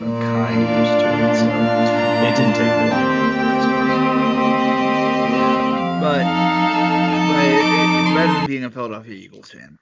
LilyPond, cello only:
\new Staff \with { instrumentName = "Cello" } { \clef bass \time 3/4 \key bes \major \tempo 4 = 63 bes,4 bes,4 bes,4 | ees,4 ees,4 ees,4 | f,4 f,4 f,4 | }